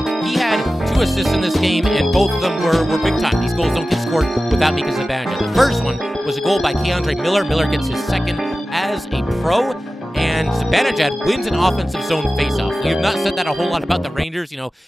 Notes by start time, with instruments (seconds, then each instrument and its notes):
Already playing: tonewheel organ D#4
0.06 clav A3 D4 D#4 G4, muted overdriven electric guitar stroke, muted clean electric guitar stroke, closed hi-hat
0.20 clean electric guitar F3, horn section A3 C4 G4 C5, muted overdriven electric guitar stroke
0.35 overdriven electric guitar D#4 A4 D5, snare, clap, closed hi-hat
0.50 clean electric guitar G#3, horn section A3 C4 G4 C5, clav A3 D4 D#4 G4
0.64 picked electric bass D#2, clav F3, muted overdriven electric guitar stroke, muted clean electric guitar stroke, open hi-hat
0.80 picked electric bass E1, clean electric guitar A3, clav A3 D4 D#4 G4, overdriven electric guitar D#4 A4 D5
0.94 picked electric bass F1, clean electric guitar F3, clav F3, tonewheel organ C4, overdriven electric guitar D#4 A4 D5, kick, closed hi-hat
1.25 picked electric bass F1, clav A3 D4 D#4 G4, tonewheel organ D#4, muted overdriven electric guitar stroke, muted clean electric guitar stroke, closed hi-hat
1.39 clean electric guitar G#3, clav D#4 G4, overdriven electric guitar D#4 A4 D5
1.54 picked electric bass F2, clav D#4 G4, muted overdriven electric guitar stroke, snare, clap, closed hi-hat
1.68 clav F3, clean electric guitar A3, muted overdriven electric guitar stroke
1.83 clean electric guitar G#3, clav A3 D4 D#4 G4, overdriven electric guitar D#4 A4 D5, tonewheel organ G#4, muted picked electric bass stroke, kick, closed hi-hat
1.99 picked electric bass F2, muted overdriven electric guitar stroke
2.13 picked electric bass C2, clean electric guitar C4, muted overdriven electric guitar stroke, kick, closed hi-hat
2.28 horn section A3 C4 G4 C5, muted overdriven electric guitar stroke
2.43 clav A3 D4 D#4 G4, tonewheel organ A4, muted clean electric guitar stroke, closed hi-hat
2.57 clean electric guitar F3, horn section A3 C4 G4 C5, overdriven electric guitar D#4 A4 D5, tonewheel organ F4
2.72 picked electric bass A1, clav F3, overdriven electric guitar D#4 A4 D5, tonewheel organ D#4, snare, clap, closed hi-hat
2.88 clean electric guitar G#3, horn section A3 C4 G4 C5
3.02 picked electric bass A1, clav A3 D4 D#4 G4, muted overdriven electric guitar stroke, muted clean electric guitar stroke, open hi-hat
3.17 clean electric guitar A3, overdriven electric guitar D#4 A4 D5, clav D#4 G4, tonewheel organ F4
3.31 picked electric bass A#1, clav A#2 F3, clean electric guitar A#3, tonewheel organ F4, overdriven electric guitar G#4 D5 G5, kick, closed hi-hat
3.47 muted overdriven electric guitar stroke
3.62 picked electric bass A#1, clav G#3 C4 D4 G4, muted overdriven electric guitar stroke, muted clean electric guitar stroke, closed hi-hat
3.76 clean electric guitar C4, clav D4 G4, overdriven electric guitar G#4 D5 G#5
3.90 picked electric bass A#2, clav D4 G4, overdriven electric guitar G#4 D5 G5, snare, clap, closed hi-hat
4.06 clav A#2 F3, clean electric guitar D4, closed hi-hat
4.21 clav G#3 C4 D4 G4, clean electric guitar C4, muted overdriven electric guitar stroke, muted picked electric bass stroke, kick, closed hi-hat
4.35 picked electric bass A#2, overdriven electric guitar G#4 D5 G5
4.50 picked electric bass F2, clean electric guitar A#3, overdriven electric guitar G#4 D5 G5, kick
4.66 horn section G#3 C4 G4 C5
4.79 clav G#3 C4 D4 G4, muted overdriven electric guitar stroke, muted clean electric guitar stroke
4.95 horn section G#3 C4 G4 C5, clean electric guitar G#3, muted overdriven electric guitar stroke
5.09 overdriven electric guitar G#4 D5 G5
5.25 clean electric guitar F3, horn section G#3 C4 G4 C5, clav G#3 C4 D4 G4
5.36 tonewheel organ G#4 A#4, muted overdriven electric guitar stroke
5.40 picked electric bass G#2
5.54 picked electric bass A1, clav A#2 F3, clean electric guitar F3, overdriven electric guitar G#4 D5 G5, tonewheel organ A#4, snare
5.69 picked electric bass A#1, clav A#2 F3, string machine G#3 C4 D4 G5, overdriven electric guitar G#4 D5 G5
5.98 clav G#3 C4 D4 G4, tonewheel organ G#4, muted overdriven electric guitar stroke
6.14 clav D4 G4, tonewheel organ G#4, overdriven electric guitar G#4 D5 G5, muted picked electric bass stroke
6.28 muted overdriven electric guitar stroke
6.43 clav G#3 C4 D4 G4, muted overdriven electric guitar stroke
6.58 tonewheel organ F4, overdriven electric guitar G#4 D5 G5, muted picked electric bass stroke
6.74 picked electric bass D2, clav A#2 F3, tonewheel organ F4, muted overdriven electric guitar stroke
6.88 picked electric bass C2, clav A#2 F3, muted overdriven electric guitar stroke
7.03 muted overdriven electric guitar stroke
7.18 clav G#3 C4 D4 G4, overdriven electric guitar G#4 D5 G5
7.33 clav D4 G4, tonewheel organ D4, overdriven electric guitar G#4 D5 G#5
7.48 picked electric bass C2, tonewheel organ D4, muted overdriven electric guitar stroke
7.63 clav G#3 C4 D4 G4, muted overdriven electric guitar stroke
7.78 picked electric bass A#1, clav A#2 F3, tonewheel organ C4
7.93 clav G#3 C4 D4 G4, tonewheel organ C4, overdriven electric guitar G#4 D5 G5
8.08 picked electric bass A#1, clav A#2 F3, tonewheel organ D4, overdriven electric guitar G#4 D5 G5
8.38 clav G#3 C4 D4 G4
8.52 clav D4 G4, muted overdriven electric guitar stroke, muted picked electric bass stroke
8.67 overdriven electric guitar G#4 D5 G#5
8.82 clav G#3 C4 D4 G4
8.98 muted picked electric bass stroke, muted overdriven electric guitar stroke
9.12 picked electric bass C2, clav A#2 F3, muted overdriven electric guitar stroke
9.27 picked electric bass A#1, clav A#2 F3, muted overdriven electric guitar stroke
9.41 overdriven electric guitar G#4 D5 G5
9.56 clav G#3 C4 D4 G4, muted overdriven electric guitar stroke
9.71 clav D4 G4, muted overdriven electric guitar stroke
9.86 clav D4 G4, muted overdriven electric guitar stroke
10.01 clav A#2 F3, muted overdriven electric guitar stroke
10.16 picked electric bass C2, clav G#3 C4 D4 G4, tonewheel organ G#4, overdriven electric guitar G#4 D5 G5
10.31 picked electric bass A1, tonewheel organ A#4, muted overdriven electric guitar stroke
10.46 picked electric bass A#1, clav A#2 F3, overdriven electric guitar G#4 D5 G5
10.76 clav G#3 C4 D4 G4, tonewheel organ G#4, muted overdriven electric guitar stroke
10.91 clav D4 G4, tonewheel organ G#4, overdriven electric guitar G#4 D5 G5, muted picked electric bass stroke
11.07 muted overdriven electric guitar stroke
11.20 clav G#3 C4 D4 G4, muted overdriven electric guitar stroke
11.36 tonewheel organ F4, overdriven electric guitar G#4 D5 G5, muted picked electric bass stroke
11.50 picked electric bass D2, clav A#2 F3, tonewheel organ F4, muted overdriven electric guitar stroke
11.65 picked electric bass C2, clav A#2 F3, tonewheel organ G#4, muted overdriven electric guitar stroke
11.80 muted overdriven electric guitar stroke
11.94 clav G#3 C4 D4 G4, tonewheel organ G#4, overdriven electric guitar G#4 D5 G5
12.10 clav D4 G4, overdriven electric guitar G#4 D5 G#5
12.25 picked electric bass C2, muted overdriven electric guitar stroke
12.39 clav G#3 C4 D4 G4, muted overdriven electric guitar stroke
12.54 picked electric bass A#1, clav A#2 F3, tonewheel organ G4
12.69 clav G#3 C4 D4 G4, overdriven electric guitar G#4 D5 G5
12.84 picked electric bass D#2, clav D#3, string machine G3 C#4 F4, overdriven electric guitar F4 G4 C#5
13.14 clav G3 C#4 F4
13.29 clav C#4 F4, muted picked electric bass stroke, muted overdriven electric guitar stroke
13.44 overdriven electric guitar F4 G4 D#5
13.59 clav G3 C#4 F4
13.74 muted picked electric bass stroke, muted overdriven electric guitar stroke
13.88 picked electric bass F2, clav D#3, muted overdriven electric guitar stroke
14.04 clav D#3, muted overdriven electric guitar stroke
14.18 picked electric bass D#2, overdriven electric guitar F4 G4 C#5